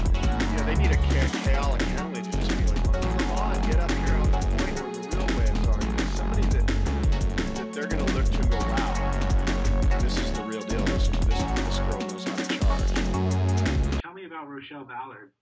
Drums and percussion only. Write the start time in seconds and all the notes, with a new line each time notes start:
0.06 kick, closed hi-hat
0.14 shaker
0.23 kick, snare, closed hi-hat, shaker
0.32 closed hi-hat
0.41 snare, closed hi-hat
0.49 closed hi-hat, shaker
0.58 closed hi-hat, shaker
0.75 closed hi-hat
0.84 snare, shaker
0.93 kick, closed hi-hat, shaker
1.02 closed hi-hat
1.10 snare, closed hi-hat
1.19 snare, shaker
1.28 closed hi-hat, shaker
1.34 snare
1.45 kick, closed hi-hat
1.54 shaker
1.63 kick, closed hi-hat, shaker
1.72 closed hi-hat
1.80 snare, closed hi-hat
1.89 closed hi-hat, shaker
1.98 closed hi-hat, shaker
2.15 closed hi-hat
2.24 shaker
2.32 closed hi-hat, shaker
2.41 snare, closed hi-hat
2.50 snare, closed hi-hat
2.59 kick
2.67 closed hi-hat, shaker
2.76 snare
2.85 kick, closed hi-hat
2.93 shaker
3.02 snare, closed hi-hat, shaker
3.11 closed hi-hat
3.20 snare, closed hi-hat
3.28 closed hi-hat, shaker
3.37 closed hi-hat, shaker
3.54 closed hi-hat
3.63 snare, shaker
3.72 kick, closed hi-hat, shaker
3.81 closed hi-hat
3.89 snare, closed hi-hat
4.07 snare, closed hi-hat, shaker
4.24 kick, closed hi-hat
4.33 shaker
4.42 kick, closed hi-hat, shaker
4.50 closed hi-hat
4.59 snare, closed hi-hat
4.68 closed hi-hat, shaker
4.77 closed hi-hat, shaker
4.94 closed hi-hat
5.03 shaker
5.12 closed hi-hat, shaker
5.20 snare, closed hi-hat
5.29 snare, closed hi-hat
5.38 kick
5.46 closed hi-hat, shaker
5.55 snare
5.64 kick, closed hi-hat
5.73 shaker
5.81 snare, closed hi-hat, shaker
5.90 closed hi-hat
5.99 snare, closed hi-hat
6.08 closed hi-hat, shaker
6.16 closed hi-hat, shaker
6.34 closed hi-hat
6.42 snare, shaker
6.51 kick, closed hi-hat, shaker
6.60 closed hi-hat
6.69 snare, closed hi-hat
6.86 snare, closed hi-hat, shaker
7.03 kick, closed hi-hat
7.12 shaker
7.21 kick, closed hi-hat, shaker
7.30 closed hi-hat
7.38 snare, closed hi-hat
7.47 closed hi-hat, shaker
7.56 closed hi-hat, shaker
7.73 closed hi-hat
7.82 shaker
7.91 closed hi-hat, shaker
7.99 snare, closed hi-hat
8.08 snare, closed hi-hat
8.17 kick
8.26 closed hi-hat, shaker
8.34 snare
8.43 kick, closed hi-hat
8.52 shaker
8.60 snare, closed hi-hat, shaker
8.69 closed hi-hat
8.78 snare, closed hi-hat
8.87 closed hi-hat, shaker
8.95 closed hi-hat, shaker
9.13 closed hi-hat
9.21 snare, shaker
9.30 kick, closed hi-hat, shaker
9.39 closed hi-hat
9.47 snare, closed hi-hat
9.65 snare, closed hi-hat, shaker
9.82 kick, closed hi-hat
9.91 shaker
10.00 kick, closed hi-hat, shaker
10.09 closed hi-hat
10.17 snare, closed hi-hat
10.26 closed hi-hat, shaker
10.35 closed hi-hat, shaker
10.52 closed hi-hat
10.61 shaker
10.70 closed hi-hat, shaker
10.78 snare, closed hi-hat
10.87 snare, closed hi-hat
10.96 kick
11.05 closed hi-hat, shaker
11.13 snare
11.22 kick, closed hi-hat
11.31 shaker
11.39 kick, snare, closed hi-hat, shaker
11.48 closed hi-hat
11.57 snare, closed hi-hat
11.66 closed hi-hat, shaker
11.74 closed hi-hat, shaker
11.92 closed hi-hat
12.00 snare, shaker
12.09 closed hi-hat, shaker
12.18 closed hi-hat
12.27 snare, closed hi-hat
12.35 snare, shaker
12.44 closed hi-hat, shaker
12.50 snare
12.61 kick, closed hi-hat, crash, shaker
12.79 kick, closed hi-hat, shaker
12.88 shaker
12.96 snare, closed hi-hat
13.05 shaker
13.14 closed hi-hat, shaker
13.31 closed hi-hat, shaker
13.49 closed hi-hat, shaker
13.57 snare, shaker
13.66 snare, closed hi-hat, shaker
13.75 kick
13.84 closed hi-hat
13.92 snare, shaker